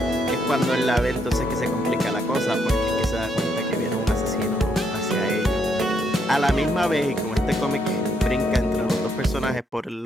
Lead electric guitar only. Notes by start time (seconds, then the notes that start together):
Already playing: E5
0.29 A4
0.64 B4
2.01 A4
2.36 B4
2.70 C#5
4.77 A4
5.12 B4
5.46 C#5
5.81 F#4
6.15 A4